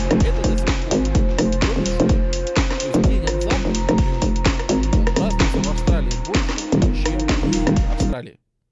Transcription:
0.00 7.52 F4 medium
0.00 7.67 C5 medium
0.00 3.17 G#5 loud
0.00 downlifter medium
0.11 0.42 F1 loud
0.11 cross-stick medium
0.11 closed hi-hat medium
0.20 kick loud
0.20 closed hi-hat medium
0.20 open hi-hat medium
0.34 snare soft
0.44 0.90 F1 loud
0.44 kick medium
0.44 closed hi-hat medium
0.44 open hi-hat loud
0.58 closed hi-hat medium
0.68 kick loud
0.68 snare loud
0.68 closed hi-hat medium
0.82 closed hi-hat soft
0.91 1.13 G#1 loud
0.91 closed hi-hat medium
0.91 open hi-hat loud
1.05 closed hi-hat medium
1.15 1.37 F1 loud
1.15 kick loud
1.15 closed hi-hat medium
1.29 snare soft
1.38 1.74 F1 loud
1.38 cross-stick medium
1.38 closed hi-hat medium
1.38 open hi-hat loud
1.52 closed hi-hat medium
1.62 kick loud
1.62 snare loud
1.62 closed hi-hat medium
1.76 1.97 D#1 loud
1.76 snare soft
1.86 snare medium
1.86 closed hi-hat medium
1.86 open hi-hat loud
2.00 2.08 F1 loud
2.00 closed hi-hat medium
2.09 2.45 F1 loud
2.09 kick loud
2.09 closed hi-hat medium
2.33 closed hi-hat medium
2.33 open hi-hat loud
2.47 closed hi-hat medium
2.56 kick loud
2.56 snare loud
2.56 closed hi-hat medium
2.70 cross-stick medium
2.70 snare soft
2.70 closed hi-hat soft
2.80 closed hi-hat medium
2.80 open hi-hat loud
2.94 3.02 F1 loud
2.94 closed hi-hat medium
3.01 3.50 G#1 medium
3.01 7.61 A#5 medium
3.01 kick loud
3.01 closed hi-hat medium
3.27 cross-stick medium
3.27 closed hi-hat medium
3.27 open hi-hat loud
3.41 closed hi-hat medium
3.51 3.63 D#1 loud
3.51 kick loud
3.51 snare loud
3.51 closed hi-hat medium
3.65 3.86 F1 medium
3.65 snare soft
3.75 snare soft
3.75 closed hi-hat medium
3.75 open hi-hat loud
3.89 4.20 F1 loud
3.89 cross-stick medium
3.89 closed hi-hat medium
3.98 kick loud
3.98 closed hi-hat medium
3.98 open hi-hat medium
4.12 snare soft
4.22 4.68 F1 loud
4.22 kick medium
4.22 closed hi-hat medium
4.22 open hi-hat loud
4.36 closed hi-hat soft
4.45 kick loud
4.45 snare loud
4.45 closed hi-hat medium
4.59 cross-stick medium
4.59 closed hi-hat soft
4.69 4.91 G#1 loud
4.69 closed hi-hat medium
4.69 open hi-hat loud
4.83 closed hi-hat medium
4.93 5.15 F1 loud
4.93 kick loud
4.93 closed hi-hat medium
5.07 cross-stick medium
5.07 snare soft
5.07 closed hi-hat soft
5.16 5.52 D#1 loud
5.16 cross-stick medium
5.16 closed hi-hat medium
5.16 open hi-hat loud
5.31 closed hi-hat medium
5.40 kick loud
5.40 snare loud
5.40 closed hi-hat medium
5.54 5.86 D#1 loud
5.54 snare soft
5.64 snare medium
5.64 closed hi-hat medium
5.64 open hi-hat loud
5.78 closed hi-hat soft
5.87 6.23 D#1 loud
5.87 8.13 D#4 medium
5.87 kick loud
5.87 closed hi-hat medium
6.02 8.13 A#4 medium
6.02 8.13 F5 medium
6.02 8.13 G5 medium
6.11 closed hi-hat medium
6.11 open hi-hat loud
6.25 closed hi-hat soft
6.35 kick loud
6.35 snare loud
6.35 closed hi-hat medium
6.49 cross-stick medium
6.49 snare soft
6.49 closed hi-hat soft
6.58 closed hi-hat medium
6.58 open hi-hat loud
6.72 6.80 D#1 loud
6.72 closed hi-hat medium
6.82 7.28 G1 loud
6.82 kick loud
6.82 closed hi-hat medium
7.06 cross-stick medium
7.06 closed hi-hat medium
7.06 open hi-hat loud
7.20 closed hi-hat medium
7.29 7.41 A#1 loud
7.29 kick loud
7.29 snare loud
7.29 closed hi-hat medium
7.43 7.64 D#1 loud
7.43 snare soft
7.53 snare soft
7.53 closed hi-hat medium
7.53 open hi-hat loud
7.67 7.98 D#1 loud
7.67 cross-stick medium
7.67 closed hi-hat soft
7.76 kick loud
7.76 closed hi-hat medium
7.76 open hi-hat medium
7.90 snare soft
8.00 8.13 D#1 loud
8.00 kick medium
8.00 closed hi-hat medium
8.00 open hi-hat loud

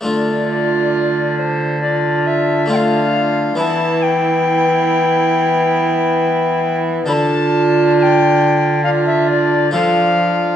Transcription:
0.01 3.53 D3 soft
0.01 2.64 A3 soft
0.01 2.64 D4 soft
0.01 2.65 F4 soft
0.06 3.54 D3 medium
0.06 1.78 D4 medium
0.06 1.78 F4 medium
0.06 1.40 D5 medium
1.39 1.81 C5 medium
1.81 2.70 D4 medium
1.81 2.69 F4 medium
1.81 2.28 D5 medium
2.27 2.70 E5 medium
2.66 3.53 A3 soft
2.66 3.54 D4 soft
2.66 3.54 F4 soft
2.70 3.57 D4 medium
2.70 3.59 F4 medium
2.70 2.76 G5 medium
2.75 3.57 F5 loud
3.55 7.05 E3 soft
3.55 7.05 E3 medium
3.55 7.04 B3 soft
3.55 7.04 E4 soft
3.55 7.08 E4 medium
3.55 4.04 A5 medium
3.60 7.06 B3 medium
4.02 6.81 G5 medium
7.06 9.69 D3 soft
7.06 9.75 D3 medium
7.06 9.68 D4 soft
7.06 8.70 D4 medium
7.06 8.80 F4 medium
7.06 9.68 A4 soft
7.06 7.14 B5 medium
7.13 7.92 A5 medium
7.97 8.03 A5 medium
8.02 8.83 G5 medium
8.83 9.72 D4 medium
8.83 9.71 F4 medium
8.83 8.89 F5 medium
9.06 9.29 E5 medium
9.28 9.72 D5 medium
9.71 10.56 F3 medium
9.71 10.56 D4 soft
9.71 10.56 D4 medium
9.71 10.56 F4 medium
9.71 10.56 A4 soft
9.71 10.56 F5 loud

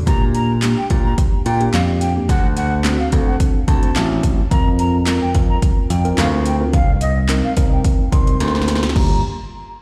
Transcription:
0.07 0.74 A#2 medium
0.07 0.53 A#3 medium
0.07 0.54 D4 medium
0.07 0.54 G4 medium
0.07 0.25 A#5 medium
0.07 kick loud
0.07 closed hi-hat medium
0.35 0.53 A#5 medium
0.35 closed hi-hat medium
0.62 1.43 A#3 medium
0.62 1.43 D4 medium
0.62 1.43 G4 medium
0.62 snare medium
0.62 clap loud
0.62 closed hi-hat loud
0.77 0.86 G5 medium
0.90 1.13 A#2 medium
0.90 kick medium
0.90 closed hi-hat medium
1.05 1.13 A#5 medium
1.18 kick medium
1.18 closed hi-hat medium
1.46 1.68 A#2 medium
1.46 1.64 G5 medium
1.46 closed hi-hat medium
1.60 2.06 A#3 medium
1.60 2.06 D4 medium
1.60 2.06 G4 loud
1.60 closed hi-hat soft
1.74 2.18 F2 medium
1.74 1.83 F5 medium
1.74 snare medium
1.74 clap loud
1.74 closed hi-hat medium
2.01 2.11 G5 medium
2.01 closed hi-hat medium
2.16 2.29 A#3 medium
2.16 2.29 D4 medium
2.16 2.29 G4 medium
2.29 2.96 D2 medium
2.29 2.47 F#5 loud
2.29 kick loud
2.29 closed hi-hat medium
2.57 2.75 F#5 medium
2.57 closed hi-hat medium
2.84 3.08 C4 medium
2.84 3.08 D4 medium
2.84 3.08 F#4 medium
2.84 snare medium
2.84 clap loud
2.84 closed hi-hat loud
2.99 3.08 F5 medium
3.12 3.35 D2 medium
3.12 3.59 C4 medium
3.12 3.59 D4 medium
3.12 3.59 A4 medium
3.12 kick medium
3.12 closed hi-hat medium
3.27 3.36 F#5 medium
3.40 kick medium
3.40 closed hi-hat medium
3.68 3.90 D2 medium
3.68 4.38 C4 medium
3.68 4.38 D4 medium
3.68 4.38 F#4 medium
3.68 4.08 A5 medium
3.68 kick loud
3.68 closed hi-hat medium
3.83 closed hi-hat medium
3.96 4.40 A1 medium
3.96 snare medium
3.96 clap loud
3.96 closed hi-hat medium
4.23 kick medium
4.23 closed hi-hat medium
4.51 5.18 F2 medium
4.51 4.98 C4 medium
4.51 4.98 F4 medium
4.51 4.98 A#4 medium
4.51 4.69 A#5 loud
4.51 kick loud
4.51 closed hi-hat medium
4.79 4.97 A#5 medium
4.79 closed hi-hat medium
5.06 5.88 C4 medium
5.06 5.88 F4 medium
5.06 5.88 A#4 medium
5.06 snare medium
5.06 clap loud
5.06 closed hi-hat medium
5.22 5.30 G5 medium
5.35 5.57 F2 loud
5.35 kick loud
5.35 closed hi-hat medium
5.49 5.58 A#5 medium
5.62 kick medium
5.62 closed hi-hat medium
5.90 6.12 F2 medium
5.90 6.08 G5 medium
5.90 closed hi-hat medium
6.05 6.50 C4 medium
6.05 6.50 F4 medium
6.05 6.51 A#4 medium
6.05 closed hi-hat soft
6.18 6.63 D2 medium
6.18 6.28 F5 medium
6.18 snare medium
6.18 clap loud
6.18 closed hi-hat medium
6.46 6.55 G5 medium
6.46 closed hi-hat medium
6.60 6.73 C4 medium
6.60 6.74 F4 medium
6.60 6.74 A#4 medium
6.73 7.41 C2 medium
6.73 6.92 F5 loud
6.73 kick loud
6.73 closed hi-hat medium
7.01 7.19 D#5 medium
7.01 closed hi-hat medium
7.28 7.52 C4 medium
7.28 7.52 D#4 medium
7.28 7.53 A#4 loud
7.28 snare medium
7.28 clap loud
7.28 closed hi-hat medium
7.44 7.52 F5 medium
7.57 7.79 C2 loud
7.57 8.03 C4 medium
7.57 8.04 D#4 medium
7.57 8.04 A#4 medium
7.57 kick medium
7.57 closed hi-hat medium
7.72 7.80 G5 medium
7.84 kick loud
7.84 closed hi-hat medium
8.12 8.35 C2 medium
8.12 8.82 C4 medium
8.12 8.82 D#4 medium
8.12 8.82 A#4 medium
8.12 8.52 C6 medium
8.12 kick loud
8.12 closed hi-hat medium
8.27 closed hi-hat medium
8.40 8.85 D2 medium
8.40 snare medium
8.40 closed hi-hat loud
8.48 snare medium
8.55 snare medium
8.62 snare medium
8.68 snare medium
8.68 closed hi-hat medium
8.75 snare medium
8.83 snare loud
8.83 closed hi-hat medium
8.89 snare medium
8.96 9.22 G1 medium
8.96 9.22 A#3 medium
8.96 9.22 F4 medium
8.96 9.22 G4 medium
8.96 9.22 A#5 medium
8.96 kick loud
8.96 crash medium

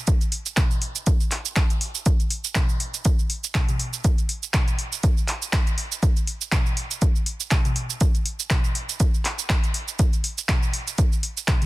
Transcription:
0.07 kick loud
0.07 closed hi-hat medium
0.07 shaker medium
0.21 closed hi-hat soft
0.21 shaker soft
0.32 open hi-hat medium
0.46 closed hi-hat soft
0.46 shaker medium
0.57 finger snap loud
0.57 kick loud
0.57 clap loud
0.57 closed hi-hat medium
0.57 mid tom medium
0.57 shaker medium
0.71 shaker soft
0.82 open hi-hat medium
0.96 closed hi-hat soft
0.96 shaker medium
1.06 kick loud
1.06 closed hi-hat medium
1.06 shaker medium
1.20 shaker soft
1.31 clap soft
1.31 open hi-hat medium
1.45 closed hi-hat soft
1.45 shaker medium
1.56 finger snap loud
1.56 kick loud
1.56 clap loud
1.56 closed hi-hat medium
1.56 shaker medium
1.70 closed hi-hat soft
1.70 shaker soft
1.81 open hi-hat loud
1.95 shaker medium
2.06 kick loud
2.06 closed hi-hat medium
2.06 shaker medium
2.20 closed hi-hat soft
2.20 shaker soft
2.30 open hi-hat medium
2.44 closed hi-hat soft
2.44 shaker medium
2.55 finger snap loud
2.55 kick loud
2.55 clap loud
2.55 closed hi-hat medium
2.55 mid tom medium
2.55 shaker medium
2.69 shaker soft
2.80 open hi-hat medium
2.94 closed hi-hat soft
2.94 shaker medium
3.05 kick loud
3.05 closed hi-hat medium
3.05 shaker medium
3.19 shaker soft
3.30 open hi-hat medium
3.44 closed hi-hat soft
3.44 shaker medium
3.55 finger snap loud
3.55 kick loud
3.55 clap loud
3.55 closed hi-hat medium
3.55 mid tom medium
3.55 shaker medium
3.69 closed hi-hat soft
3.69 mid tom medium
3.69 shaker soft
3.79 open hi-hat medium
3.93 shaker medium
4.04 kick loud
4.04 closed hi-hat medium
4.04 shaker medium
4.18 closed hi-hat soft
4.18 shaker soft
4.29 open hi-hat medium
4.43 closed hi-hat soft
4.43 shaker medium
4.54 finger snap loud
4.54 kick loud
4.54 clap loud
4.54 closed hi-hat medium
4.54 mid tom medium
4.54 shaker medium
4.68 closed hi-hat soft
4.68 shaker soft
4.79 open hi-hat medium
4.93 closed hi-hat soft
4.93 shaker medium
5.03 kick loud
5.03 closed hi-hat medium
5.03 shaker medium
5.18 shaker soft
5.28 clap medium
5.28 open hi-hat medium
5.42 closed hi-hat soft
5.42 shaker medium
5.53 finger snap loud
5.53 kick loud
5.53 clap loud
5.53 closed hi-hat medium
5.53 shaker medium
5.67 closed hi-hat soft
5.67 shaker soft
5.78 open hi-hat medium
5.92 closed hi-hat soft
5.92 shaker medium
6.03 kick loud
6.03 closed hi-hat medium
6.03 shaker medium
6.17 closed hi-hat soft
6.17 shaker soft
6.27 open hi-hat medium
6.41 closed hi-hat soft
6.41 shaker medium
6.52 finger snap loud
6.52 kick loud
6.52 clap loud
6.52 closed hi-hat medium
6.52 mid tom medium
6.52 shaker medium
6.66 shaker soft
6.77 open hi-hat medium
6.91 closed hi-hat soft
6.91 shaker medium
7.02 kick loud
7.02 closed hi-hat medium
7.02 shaker medium
7.16 shaker soft
7.26 open hi-hat medium
7.40 closed hi-hat soft
7.40 shaker medium
7.51 finger snap loud
7.51 kick loud
7.51 clap loud
7.51 closed hi-hat medium
7.51 mid tom medium
7.51 shaker medium
7.65 closed hi-hat soft
7.65 mid tom medium
7.65 shaker soft
7.76 open hi-hat medium
7.90 shaker medium
8.01 kick loud
8.01 closed hi-hat medium
8.01 shaker medium
8.15 closed hi-hat soft
8.15 shaker soft
8.26 open hi-hat medium
8.40 closed hi-hat soft
8.40 shaker medium
8.50 finger snap loud
8.50 kick loud
8.50 clap loud
8.50 closed hi-hat medium
8.50 mid tom medium
8.50 shaker medium
8.64 shaker soft
8.75 open hi-hat medium
8.89 closed hi-hat soft
8.89 shaker medium
9.00 kick loud
9.00 closed hi-hat medium
9.00 shaker medium
9.14 shaker soft
9.25 clap medium
9.25 open hi-hat medium
9.39 closed hi-hat soft
9.39 shaker medium
9.50 finger snap loud
9.50 kick loud
9.50 clap loud
9.50 closed hi-hat medium
9.50 shaker medium
9.64 closed hi-hat soft
9.64 shaker soft
9.74 open hi-hat medium
9.88 shaker medium
9.99 kick loud
9.99 closed hi-hat medium
9.99 shaker medium
10.13 closed hi-hat soft
10.13 shaker soft
10.24 open hi-hat medium
10.38 closed hi-hat soft
10.38 shaker medium
10.49 finger snap loud
10.49 kick loud
10.49 clap loud
10.49 closed hi-hat medium
10.49 mid tom medium
10.49 shaker medium
10.63 shaker soft
10.74 open hi-hat loud
10.88 closed hi-hat soft
10.88 shaker medium
10.98 kick loud
10.98 closed hi-hat medium
10.98 shaker medium
11.12 shaker soft
11.23 open hi-hat medium
11.37 closed hi-hat soft
11.37 shaker medium
11.48 finger snap loud
11.48 kick loud
11.48 clap loud
11.48 closed hi-hat medium
11.48 mid tom medium
11.48 shaker medium
11.62 closed hi-hat soft
11.62 mid tom medium
11.62 shaker soft

